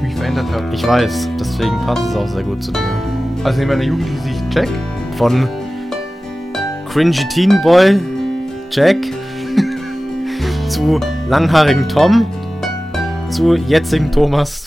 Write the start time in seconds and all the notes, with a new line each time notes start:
Already playing: D2 G3 B3 D4 G4
0.16 E2 B2 E3 B3 E4 F#4
0.47 E2 E3 B3 E4 F#4
0.81 E2 B2 E3 B3 E4 F#4 D5
0.99 D5
1.12 E3 B3 E4 F#4
1.44 B1 E3 B3 E4 F#4
1.62 A#4
1.77 E3 B3 E4 F#4
1.96 F4
2.09 E2 B2 B3
2.44 B3
2.72 A1 A2 E3 A3 C4 A4
2.76 E4
3.04 A1 C4 E4
3.08 A3
3.37 A2 E3 A3 C4 E4
3.70 A3 C4 E4
4.00 G1 E3 G3 B3 E4
4.31 B1 E3 G3 B3 E4
4.64 A1 G2 D3 E3 G3 B3 E4
4.96 G1 E3 G3 B3 E4
5.28 G2 D3 G3 B3 D4 G4
5.60 G3 B3 D4 G4
5.91 G3 B3 D4 G4 D5
6.23 G3 B3 D4 G4
6.55 G2 D3 G3 B3 D4 G4 G5
6.87 G3 B3 D4 G4
7.18 G3 B3 D4 A5
7.23 G4
7.50 B3 D4 G4 G5
7.55 G3
7.83 C3 E3 G3 C4 G4
8.15 G3 C4 G4
8.48 E3 G3 C4 G4
8.79 G3 C4 G4
9.11 C3 E3 G3 C4 G4
9.44 G3 C4 G4
9.76 E3 G3 C4 G4
10.09 G3 C4 G4
10.39 D2 D3 A3 B3 F#4
10.72 A3 B3 F#4
11.02 D3 A3 D5
11.06 B3 F#4
11.35 F#2 A3 B3 F#4
11.66 F#2 D3 A3 B3 F#5
11.71 F#4
11.99 A3 B3 F#4 A5
12.31 D3 A3 B3 F#4
12.62 A3 B3 F#4 F#5
12.94 E2 B2 E3 G3 B3 E4 G5
13.27 E3 G3 B3 E4
13.58 E3 G3 B3 E4
13.90 B1 E3 G3 B3 E4